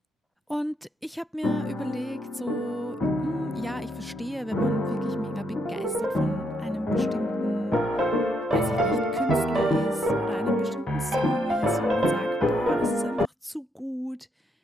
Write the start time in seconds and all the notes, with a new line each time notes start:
1.43 A#2 G3 C4 D4
2.47 A3 D4
3.00 D2 C3 F#3 D#4
4.52 G2 D3
4.56 F3 A3 A#3
4.62 C4
5.56 D4
5.65 F4
5.75 G4
5.84 A4
5.95 A#4
6.04 C5
6.14 D#2 D#3 F#3 C#4
6.87 G#2
6.91 F#3 A#3
6.98 C4
7.72 A#1 D4 F4 A#4
7.99 F4 A4 C5
8.12 A3 A#3 D4
8.51 F1 A2 F4 A4 D5
8.78 A4 D5 F5
8.91 A3 A#3 D4
9.17 F5
9.29 E2 G4 A#4 E5
9.55 G4 A#4 D5
9.70 E3 G3 D4
10.03 A4 A#4
10.09 A1 C#4 G4
10.46 G3 A3 A#3 C#4
10.87 D2
11.12 C5 G5
11.23 F3 C4 D4
11.50 F5
11.62 A1 F4 A4 D5
11.83 B4
11.90 C5
12.03 F3 C4 D4 F4 A4 C5
12.41 A#1 D4 G#4 B4
12.66 D4 F4 A#4
12.81 G#3 A#3 B3 D4
13.18 F1 F2 F4 G#4 D5